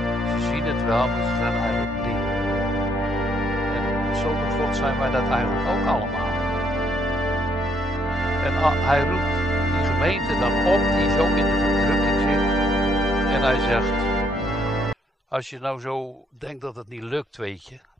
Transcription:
0, 0, Header, 1, 2, 480
1, 0, Start_track
1, 0, Tempo, 1039861
1, 864, Time_signature, 4, 2, 24, 8
1, 1340, Tempo, 1025641
1, 4220, Tempo, 1077199
1, 4700, Tempo, 1039861
1, 6913, End_track
2, 0, Start_track
2, 0, Title_t, "Pipe organ"
2, 0, Program_c, 0, 19
2, 0, Note_on_c, 0, 34, 71
2, 0, Note_on_c, 0, 46, 63
2, 0, Note_on_c, 0, 53, 51
2, 0, Note_on_c, 0, 58, 53
2, 0, Note_on_c, 0, 62, 49
2, 0, Note_on_c, 0, 74, 108
2, 366, Note_off_c, 0, 74, 0
2, 382, Note_on_c, 0, 77, 113
2, 844, Note_off_c, 0, 34, 0
2, 844, Note_off_c, 0, 62, 0
2, 845, Note_off_c, 0, 46, 0
2, 845, Note_off_c, 0, 53, 0
2, 845, Note_off_c, 0, 58, 0
2, 849, Note_off_c, 0, 77, 0
2, 869, Note_on_c, 0, 31, 72
2, 869, Note_on_c, 0, 58, 60
2, 869, Note_on_c, 0, 62, 58
2, 869, Note_on_c, 0, 74, 107
2, 871, Note_on_c, 0, 43, 69
2, 871, Note_on_c, 0, 55, 58
2, 1329, Note_off_c, 0, 74, 0
2, 1343, Note_on_c, 0, 70, 98
2, 1808, Note_off_c, 0, 70, 0
2, 1820, Note_on_c, 0, 74, 109
2, 2517, Note_off_c, 0, 74, 0
2, 2542, Note_on_c, 0, 76, 109
2, 2741, Note_off_c, 0, 76, 0
2, 2758, Note_off_c, 0, 31, 0
2, 2758, Note_off_c, 0, 58, 0
2, 2758, Note_off_c, 0, 62, 0
2, 2759, Note_off_c, 0, 43, 0
2, 2759, Note_off_c, 0, 55, 0
2, 2775, Note_on_c, 0, 74, 125
2, 2777, Note_on_c, 0, 29, 75
2, 2777, Note_on_c, 0, 41, 75
2, 2777, Note_on_c, 0, 62, 60
2, 2779, Note_on_c, 0, 57, 62
2, 3482, Note_off_c, 0, 74, 0
2, 3499, Note_on_c, 0, 76, 104
2, 3705, Note_off_c, 0, 76, 0
2, 3742, Note_on_c, 0, 77, 124
2, 4206, Note_off_c, 0, 77, 0
2, 4219, Note_on_c, 0, 77, 127
2, 4683, Note_off_c, 0, 29, 0
2, 4683, Note_off_c, 0, 41, 0
2, 4683, Note_off_c, 0, 62, 0
2, 4684, Note_off_c, 0, 57, 0
2, 4685, Note_off_c, 0, 77, 0
2, 4698, Note_on_c, 0, 55, 70
2, 4699, Note_on_c, 0, 31, 81
2, 4699, Note_on_c, 0, 43, 76
2, 4700, Note_on_c, 0, 58, 70
2, 4700, Note_on_c, 0, 62, 69
2, 4700, Note_on_c, 0, 82, 127
2, 5640, Note_off_c, 0, 82, 0
2, 5658, Note_on_c, 0, 79, 124
2, 6360, Note_off_c, 0, 79, 0
2, 6373, Note_on_c, 0, 77, 116
2, 6580, Note_off_c, 0, 77, 0
2, 6600, Note_off_c, 0, 31, 0
2, 6600, Note_off_c, 0, 43, 0
2, 6600, Note_off_c, 0, 55, 0
2, 6600, Note_off_c, 0, 62, 0
2, 6601, Note_off_c, 0, 58, 0
2, 6616, Note_on_c, 0, 45, 75
2, 6616, Note_on_c, 0, 57, 66
2, 6616, Note_on_c, 0, 61, 71
2, 6617, Note_on_c, 0, 33, 80
2, 6617, Note_on_c, 0, 76, 121
2, 6619, Note_on_c, 0, 52, 65
2, 6913, Note_off_c, 0, 33, 0
2, 6913, Note_off_c, 0, 45, 0
2, 6913, Note_off_c, 0, 52, 0
2, 6913, Note_off_c, 0, 57, 0
2, 6913, Note_off_c, 0, 61, 0
2, 6913, Note_off_c, 0, 76, 0
2, 6913, End_track
0, 0, End_of_file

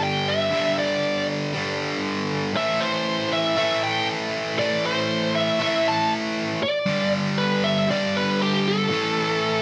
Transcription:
0, 0, Header, 1, 3, 480
1, 0, Start_track
1, 0, Key_signature, 0, "minor"
1, 0, Tempo, 507614
1, 746, Time_signature, 4, 2, 24, 8
1, 9088, End_track
2, 0, Start_track
2, 0, Title_t, "Lead electric guitar"
2, 0, Program_c, 0, 29
2, 31, Note_on_c, 0, 79, 97
2, 268, Note_on_c, 0, 76, 97
2, 276, Note_off_c, 0, 79, 0
2, 714, Note_off_c, 0, 76, 0
2, 747, Note_on_c, 0, 74, 83
2, 1193, Note_off_c, 0, 74, 0
2, 2427, Note_on_c, 0, 76, 81
2, 2652, Note_on_c, 0, 72, 80
2, 2673, Note_off_c, 0, 76, 0
2, 3144, Note_on_c, 0, 76, 104
2, 3153, Note_off_c, 0, 72, 0
2, 3370, Note_off_c, 0, 76, 0
2, 3381, Note_on_c, 0, 76, 106
2, 3622, Note_on_c, 0, 79, 105
2, 3630, Note_off_c, 0, 76, 0
2, 3846, Note_off_c, 0, 79, 0
2, 4341, Note_on_c, 0, 74, 75
2, 4566, Note_off_c, 0, 74, 0
2, 4594, Note_on_c, 0, 72, 79
2, 5035, Note_off_c, 0, 72, 0
2, 5064, Note_on_c, 0, 76, 98
2, 5304, Note_off_c, 0, 76, 0
2, 5316, Note_on_c, 0, 76, 91
2, 5556, Note_off_c, 0, 76, 0
2, 5559, Note_on_c, 0, 81, 105
2, 5774, Note_off_c, 0, 81, 0
2, 6270, Note_on_c, 0, 74, 100
2, 6713, Note_off_c, 0, 74, 0
2, 6981, Note_on_c, 0, 71, 105
2, 7223, Note_on_c, 0, 76, 107
2, 7229, Note_off_c, 0, 71, 0
2, 7446, Note_off_c, 0, 76, 0
2, 7476, Note_on_c, 0, 74, 109
2, 7716, Note_off_c, 0, 74, 0
2, 7723, Note_on_c, 0, 71, 101
2, 7936, Note_off_c, 0, 71, 0
2, 7961, Note_on_c, 0, 67, 92
2, 8199, Note_off_c, 0, 67, 0
2, 8205, Note_on_c, 0, 69, 77
2, 9088, Note_off_c, 0, 69, 0
2, 9088, End_track
3, 0, Start_track
3, 0, Title_t, "Distorted electric guitar"
3, 0, Program_c, 1, 30
3, 0, Note_on_c, 1, 43, 76
3, 0, Note_on_c, 1, 50, 72
3, 0, Note_on_c, 1, 55, 86
3, 475, Note_off_c, 1, 43, 0
3, 479, Note_off_c, 1, 55, 0
3, 486, Note_on_c, 1, 43, 88
3, 489, Note_off_c, 1, 50, 0
3, 505, Note_on_c, 1, 50, 98
3, 521, Note_on_c, 1, 55, 100
3, 1439, Note_off_c, 1, 55, 0
3, 1442, Note_off_c, 1, 43, 0
3, 1450, Note_on_c, 1, 55, 81
3, 1451, Note_off_c, 1, 50, 0
3, 1470, Note_on_c, 1, 50, 80
3, 1487, Note_on_c, 1, 43, 57
3, 2402, Note_off_c, 1, 50, 0
3, 2404, Note_off_c, 1, 55, 0
3, 2406, Note_on_c, 1, 45, 88
3, 2422, Note_off_c, 1, 43, 0
3, 2427, Note_on_c, 1, 52, 103
3, 2442, Note_on_c, 1, 57, 99
3, 3362, Note_off_c, 1, 57, 0
3, 3366, Note_on_c, 1, 57, 85
3, 3382, Note_off_c, 1, 52, 0
3, 3386, Note_on_c, 1, 52, 74
3, 3399, Note_off_c, 1, 45, 0
3, 3403, Note_on_c, 1, 45, 64
3, 4317, Note_off_c, 1, 45, 0
3, 4320, Note_off_c, 1, 57, 0
3, 4328, Note_on_c, 1, 45, 94
3, 4330, Note_off_c, 1, 52, 0
3, 4347, Note_on_c, 1, 52, 97
3, 4363, Note_on_c, 1, 57, 105
3, 5277, Note_off_c, 1, 57, 0
3, 5281, Note_off_c, 1, 45, 0
3, 5289, Note_on_c, 1, 57, 76
3, 5290, Note_off_c, 1, 52, 0
3, 5310, Note_on_c, 1, 52, 74
3, 5324, Note_on_c, 1, 45, 69
3, 6241, Note_off_c, 1, 57, 0
3, 6251, Note_off_c, 1, 52, 0
3, 6258, Note_off_c, 1, 45, 0
3, 6486, Note_on_c, 1, 43, 81
3, 6507, Note_on_c, 1, 50, 99
3, 6521, Note_on_c, 1, 55, 101
3, 7436, Note_off_c, 1, 43, 0
3, 7447, Note_on_c, 1, 43, 82
3, 7450, Note_off_c, 1, 50, 0
3, 7457, Note_off_c, 1, 55, 0
3, 7469, Note_on_c, 1, 50, 89
3, 7485, Note_on_c, 1, 55, 88
3, 8401, Note_off_c, 1, 43, 0
3, 8406, Note_off_c, 1, 50, 0
3, 8410, Note_on_c, 1, 45, 83
3, 8419, Note_off_c, 1, 55, 0
3, 8427, Note_on_c, 1, 52, 96
3, 8447, Note_on_c, 1, 57, 91
3, 9088, Note_off_c, 1, 45, 0
3, 9088, Note_off_c, 1, 52, 0
3, 9088, Note_off_c, 1, 57, 0
3, 9088, End_track
0, 0, End_of_file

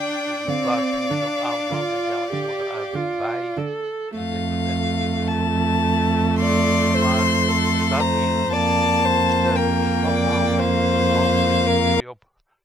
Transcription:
0, 0, Header, 1, 5, 480
1, 0, Start_track
1, 0, Key_signature, -1, "minor"
1, 0, Tempo, 1237113
1, 1618, Time_signature, 4, 2, 24, 8
1, 1618, Key_signature, -1, "major"
1, 1618, Tempo, 1129944
1, 2098, Tempo, 1094891
1, 3058, Tempo, 1038062
1, 4498, Tempo, 1075269
1, 5122, End_track
2, 0, Start_track
2, 0, Title_t, "Violin"
2, 0, Program_c, 0, 40
2, 0, Note_on_c, 0, 79, 60
2, 192, Note_on_c, 0, 77, 42
2, 198, Note_off_c, 0, 79, 0
2, 1144, Note_off_c, 0, 77, 0
2, 1617, Note_on_c, 0, 77, 62
2, 2088, Note_on_c, 0, 81, 61
2, 2094, Note_off_c, 0, 77, 0
2, 2576, Note_off_c, 0, 81, 0
2, 2579, Note_on_c, 0, 84, 73
2, 3295, Note_on_c, 0, 82, 60
2, 3302, Note_off_c, 0, 84, 0
2, 3535, Note_off_c, 0, 82, 0
2, 3537, Note_on_c, 0, 81, 72
2, 4013, Note_on_c, 0, 79, 64
2, 4020, Note_off_c, 0, 81, 0
2, 4494, Note_on_c, 0, 77, 73
2, 4501, Note_off_c, 0, 79, 0
2, 5122, Note_off_c, 0, 77, 0
2, 5122, End_track
3, 0, Start_track
3, 0, Title_t, "Violin"
3, 0, Program_c, 1, 40
3, 0, Note_on_c, 1, 74, 46
3, 1385, Note_off_c, 1, 74, 0
3, 2584, Note_on_c, 1, 74, 56
3, 2818, Note_on_c, 1, 72, 44
3, 2825, Note_off_c, 1, 74, 0
3, 3056, Note_on_c, 1, 69, 48
3, 3063, Note_off_c, 1, 72, 0
3, 3292, Note_on_c, 1, 72, 51
3, 3299, Note_off_c, 1, 69, 0
3, 3539, Note_on_c, 1, 74, 57
3, 3545, Note_off_c, 1, 72, 0
3, 3780, Note_on_c, 1, 72, 53
3, 3787, Note_off_c, 1, 74, 0
3, 4017, Note_on_c, 1, 70, 50
3, 4024, Note_off_c, 1, 72, 0
3, 4252, Note_off_c, 1, 70, 0
3, 4255, Note_on_c, 1, 74, 54
3, 4492, Note_on_c, 1, 72, 62
3, 4499, Note_off_c, 1, 74, 0
3, 4971, Note_on_c, 1, 70, 63
3, 4977, Note_off_c, 1, 72, 0
3, 5122, Note_off_c, 1, 70, 0
3, 5122, End_track
4, 0, Start_track
4, 0, Title_t, "Viola"
4, 0, Program_c, 2, 41
4, 0, Note_on_c, 2, 62, 32
4, 178, Note_off_c, 2, 62, 0
4, 184, Note_on_c, 2, 60, 40
4, 428, Note_on_c, 2, 62, 31
4, 434, Note_off_c, 2, 60, 0
4, 664, Note_off_c, 2, 62, 0
4, 667, Note_on_c, 2, 65, 41
4, 897, Note_off_c, 2, 65, 0
4, 901, Note_on_c, 2, 67, 37
4, 1145, Note_on_c, 2, 65, 36
4, 1151, Note_off_c, 2, 67, 0
4, 1388, Note_on_c, 2, 69, 32
4, 1394, Note_off_c, 2, 65, 0
4, 1617, Note_off_c, 2, 69, 0
4, 1620, Note_on_c, 2, 57, 45
4, 3526, Note_off_c, 2, 57, 0
4, 3544, Note_on_c, 2, 58, 47
4, 5122, Note_off_c, 2, 58, 0
4, 5122, End_track
5, 0, Start_track
5, 0, Title_t, "Cello"
5, 0, Program_c, 3, 42
5, 184, Note_on_c, 3, 50, 33
5, 215, Note_off_c, 3, 50, 0
5, 428, Note_on_c, 3, 50, 34
5, 459, Note_off_c, 3, 50, 0
5, 663, Note_on_c, 3, 50, 31
5, 694, Note_off_c, 3, 50, 0
5, 902, Note_on_c, 3, 50, 30
5, 933, Note_off_c, 3, 50, 0
5, 1139, Note_on_c, 3, 50, 31
5, 1170, Note_off_c, 3, 50, 0
5, 1385, Note_on_c, 3, 50, 30
5, 1416, Note_off_c, 3, 50, 0
5, 1619, Note_on_c, 3, 41, 45
5, 3525, Note_off_c, 3, 41, 0
5, 3536, Note_on_c, 3, 41, 48
5, 5122, Note_off_c, 3, 41, 0
5, 5122, End_track
0, 0, End_of_file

